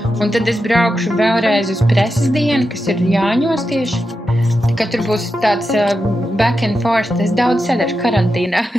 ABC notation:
X:1
M:4/4
L:1/8
Q:1/4=85
K:Bbm
V:1 name="Synth arpeggio sound" clef=bass
B,, B,, F, F D B,, B,, B,, | F, F D B,, B,, B,, F, F | D B,, B,, B,, F, F D B,, |]